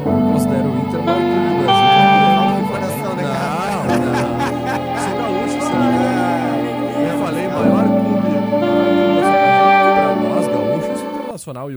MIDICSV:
0, 0, Header, 1, 4, 480
1, 0, Start_track
1, 0, Key_signature, 1, "major"
1, 0, Tempo, 943396
1, 29, Time_signature, 4, 2, 24, 8
1, 5754, End_track
2, 0, Start_track
2, 0, Title_t, "Alto saxophone"
2, 0, Program_c, 0, 65
2, 546, Note_on_c, 0, 65, 65
2, 834, Note_off_c, 0, 65, 0
2, 855, Note_on_c, 0, 67, 93
2, 1307, Note_off_c, 0, 67, 0
2, 4386, Note_on_c, 0, 65, 77
2, 4696, Note_on_c, 0, 67, 99
2, 4703, Note_off_c, 0, 65, 0
2, 5164, Note_off_c, 0, 67, 0
2, 5754, End_track
3, 0, Start_track
3, 0, Title_t, "String section"
3, 0, Program_c, 1, 48
3, 33, Note_on_c, 1, 59, 57
3, 33, Note_on_c, 1, 69, 73
3, 36, Note_on_c, 1, 55, 69
3, 1938, Note_off_c, 1, 59, 0
3, 1938, Note_off_c, 1, 69, 0
3, 1940, Note_off_c, 1, 55, 0
3, 1962, Note_on_c, 1, 53, 70
3, 1962, Note_on_c, 1, 62, 65
3, 1963, Note_on_c, 1, 68, 80
3, 3860, Note_off_c, 1, 53, 0
3, 3861, Note_off_c, 1, 68, 0
3, 3879, Note_on_c, 1, 74, 72
3, 3881, Note_on_c, 1, 69, 59
3, 3884, Note_on_c, 1, 55, 70
3, 5754, Note_off_c, 1, 55, 0
3, 5754, Note_off_c, 1, 62, 0
3, 5754, Note_off_c, 1, 69, 0
3, 5754, Note_off_c, 1, 74, 0
3, 5754, End_track
4, 0, Start_track
4, 0, Title_t, "Grand piano"
4, 0, Program_c, 2, 0
4, 0, Control_c, 2, 64, 127
4, 0, Note_on_c, 2, 71, 41
4, 28, Note_on_c, 2, 43, 48
4, 28, Note_on_c, 2, 50, 46
4, 30, Note_on_c, 2, 59, 44
4, 31, Note_on_c, 2, 57, 45
4, 34, Note_on_c, 2, 76, 56
4, 35, Control_c, 2, 64, 0
4, 118, Note_off_c, 2, 71, 0
4, 119, Control_c, 2, 64, 127
4, 982, Note_off_c, 2, 50, 0
4, 989, Note_off_c, 2, 57, 0
4, 989, Note_on_c, 2, 50, 34
4, 995, Note_on_c, 2, 55, 38
4, 997, Note_on_c, 2, 57, 35
4, 1006, Note_on_c, 2, 62, 46
4, 1947, Note_on_c, 2, 40, 55
4, 1953, Note_off_c, 2, 50, 0
4, 1955, Note_off_c, 2, 43, 0
4, 1955, Note_off_c, 2, 55, 0
4, 1956, Note_off_c, 2, 57, 0
4, 1956, Note_off_c, 2, 59, 0
4, 1957, Note_on_c, 2, 47, 50
4, 1958, Note_off_c, 2, 76, 0
4, 1961, Note_off_c, 2, 62, 0
4, 1961, Control_c, 2, 64, 0
4, 1962, Note_on_c, 2, 56, 43
4, 1970, Note_on_c, 2, 62, 47
4, 1974, Note_on_c, 2, 65, 58
4, 2037, Control_c, 2, 64, 127
4, 2900, Note_off_c, 2, 47, 0
4, 2908, Note_on_c, 2, 47, 39
4, 2911, Note_on_c, 2, 53, 34
4, 2920, Note_on_c, 2, 59, 37
4, 2924, Note_on_c, 2, 64, 41
4, 3850, Note_on_c, 2, 45, 51
4, 3863, Note_on_c, 2, 57, 50
4, 3872, Note_off_c, 2, 40, 0
4, 3872, Note_off_c, 2, 47, 0
4, 3872, Note_on_c, 2, 55, 50
4, 3873, Note_off_c, 2, 53, 0
4, 3878, Note_off_c, 2, 59, 0
4, 3879, Note_off_c, 2, 56, 0
4, 3879, Note_off_c, 2, 64, 0
4, 3883, Note_off_c, 2, 62, 0
4, 3883, Control_c, 2, 64, 0
4, 3883, Note_on_c, 2, 60, 42
4, 3885, Note_off_c, 2, 65, 0
4, 3893, Note_on_c, 2, 62, 46
4, 3904, Note_on_c, 2, 67, 55
4, 3964, Control_c, 2, 64, 127
4, 5070, Note_on_c, 2, 69, 43
4, 5138, Note_off_c, 2, 57, 0
4, 5146, Note_on_c, 2, 57, 43
4, 5161, Note_on_c, 2, 66, 43
4, 5304, Note_on_c, 2, 71, 47
4, 5408, Note_off_c, 2, 69, 0
4, 5544, Note_on_c, 2, 72, 49
4, 5686, Note_off_c, 2, 71, 0
4, 5754, Note_off_c, 2, 45, 0
4, 5754, Note_off_c, 2, 55, 0
4, 5754, Note_off_c, 2, 57, 0
4, 5754, Note_off_c, 2, 60, 0
4, 5754, Note_off_c, 2, 62, 0
4, 5754, Note_off_c, 2, 66, 0
4, 5754, Note_off_c, 2, 67, 0
4, 5754, Note_off_c, 2, 72, 0
4, 5754, End_track
0, 0, End_of_file